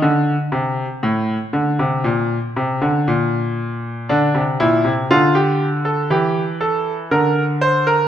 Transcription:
<<
  \new Staff \with { instrumentName = "Grand piano" } { \time 4/4 \key d \phrygian \tempo 4 = 60 d8 c8 a,8 d16 c16 bes,8 c16 d16 bes,4 | d'8 e'8 f'16 g'8 a'16 g'8 a'8 bes'8 c''16 bes'16 | }
  \new Staff \with { instrumentName = "Grand piano" } { \clef bass \time 4/4 \key d \phrygian r1 | d16 c16 bes,16 c16 d4 e4 d4 | }
>>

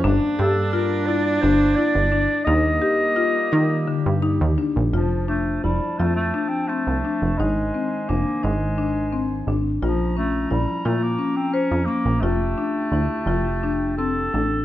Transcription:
<<
  \new Staff \with { instrumentName = "Marimba" } { \time 7/8 \key f \major \tempo 4 = 86 d'8 g'8 f'8 e'8 d'8 e'8 d'8 | ees'8 g'8 f'8 ees'8 d8 ees'8 d'8 | f'8 d'8 e'8 f'8 d'8 c'8 d'8 | ees'8 c'8 d'8 ees'8 d'8 c'8 d'8 |
f'8 des'8 e'8 f'8 des'8 c''8 des'8 | f'8 d'8 e'8 f'8 d'8 c'8 d'8 | }
  \new Staff \with { instrumentName = "Woodwind section" } { \time 7/8 \key f \major << { <g bes>2.~ <g bes>8 | <g g'>2.~ <g g'>8 | <f a''>2.~ <f a''>8 | <ees aes''>2.~ <ees aes''>8 |
<f bes''>2.~ <f bes''>8 | <g' a''>2.~ <g' a''>8 | } \\ { d'2.~ d'8 | bes2.~ bes8 | c''2.~ c''8~ | c''2.~ c''8 |
des'2.~ des'8 | g''2.~ g''8 | } >> }
  \new Staff \with { instrumentName = "Viola" } { \time 7/8 \key f \major d'2.~ d'8 | bes2. r8 | r2. r8 | r2. r8 |
r2. r8 | r2. r8 | }
  \new Staff \with { instrumentName = "Clarinet" } { \time 7/8 \key f \major r8 a'8 bes'8 d''8 c''8 d''4 | ees''2~ ees''8 r4 | f8 a8 g8 a16 a8 c'16 a4 | aes4 bes8 aes4. r8 |
f8 a8 g8 a16 bes8 c'16 des'8 bes8 | a2~ a8 a'4 | }
  \new Staff \with { instrumentName = "Analog synth bass" } { \clef bass \time 7/8 \key f \major g,,16 r16 g,4. g,,8 r16 g,,8 r16 | ees,8 r4 ees8 r16 g,8 ees,16 r16 bes,,16 | f,,4 f,,16 r16 f,8 r8. c,16 r16 f,,16 | aes,,8 r8 f,,16 r16 aes,,4. aes,,8 |
bes,,4 bes,,16 r16 bes,8 r8. f,16 r16 bes,,16 | f,,8 r8 d,16 r16 f,,4. a,,8 | }
>>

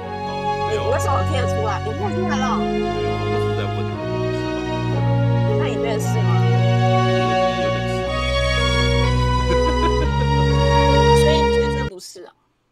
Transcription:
<<
  \new Staff \with { instrumentName = "Violin section" } { \time 4/4 \key fis \major \tempo 4 = 61 gis''4 fis''4 eis''2 | dis''4 cis''4 fis''2 | cis'''4 b''4 ais''2 | }
  \new Staff \with { instrumentName = "Viola section" } { \time 4/4 \key fis \major cis''2 b'8 gis'4. | fis'4 ais'8 gis'8 ais'8 cis''4. | dis''8 ais'8 b'8 gis'8 ais'8 cis''8 ais'4 | }
  \new Staff \with { instrumentName = "Violin section" } { \time 4/4 \key fis \major gis'4 fis'4 eis'2 | dis'4 cis'4 fis'2 | cis''4 b'4 ais'2 | }
  \new Staff \with { instrumentName = "Cello section" } { \clef bass \time 4/4 \key fis \major fis,2 gis,2 | ais,1 | b,2 cis2 | }
  \new Staff \with { instrumentName = "Double bass section" } { \clef bass \time 4/4 \key fis \major fis,,2 gis,,2 | ais,,1 | b,,2 cis,2 | }
>>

